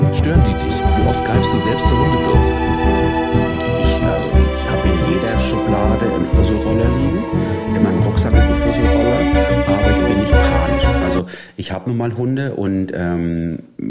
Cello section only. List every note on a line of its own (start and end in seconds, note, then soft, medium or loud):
0.03 0.09 G2 soft
0.19 0.25 G2 soft
0.36 0.42 E2 medium
0.69 0.76 E2 soft
0.85 0.92 E2 medium
1.02 1.09 E2 soft
1.35 1.42 E2 medium
1.52 1.59 E2 soft
1.68 1.75 E2 soft
1.85 1.92 E2 medium
2.02 2.09 E2 soft
2.19 2.25 E2 soft
2.35 2.42 E2 medium
2.68 2.75 E2 soft
2.86 2.92 E2 medium
3.02 3.09 E2 soft
3.35 3.42 E2 medium
3.52 3.58 E2 soft
3.69 3.75 E2 soft
3.85 3.91 E2 medium
4.02 4.08 E2 soft
4.19 4.25 E2 soft
4.35 4.42 C2 medium
4.68 4.74 C2 soft
4.84 4.91 C2 medium
5.01 5.08 C2 soft
5.35 5.41 C2 soft
5.51 5.58 C2 soft
5.68 5.75 C2 soft
5.84 5.91 C2 soft
6.01 6.08 C2 soft
6.17 6.24 C2 soft
6.34 6.41 F#2 soft
6.67 6.74 F#2 soft
6.84 6.90 F#2 soft
7.01 7.08 F#2 soft
7.34 7.40 F#2 soft
7.34 8.30 A3 medium
7.50 7.57 F#2 soft
7.67 7.74 F#2 soft
7.83 7.90 F#2 soft
8.01 8.07 F#2 soft
8.17 8.24 F#2 soft
8.34 10.33 D4 medium
10.34 11.19 C#4 medium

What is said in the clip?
Stören die dich? Und wie oft greifst du selbst zur Hundebürste? Ich, also ich habe in jeder Schublade einen Fusselroller liegen. In meinem Rucksack ist ein Fusselroller, aber ich bin nicht panisch. Also ich habe nun mal Hunde und ähm,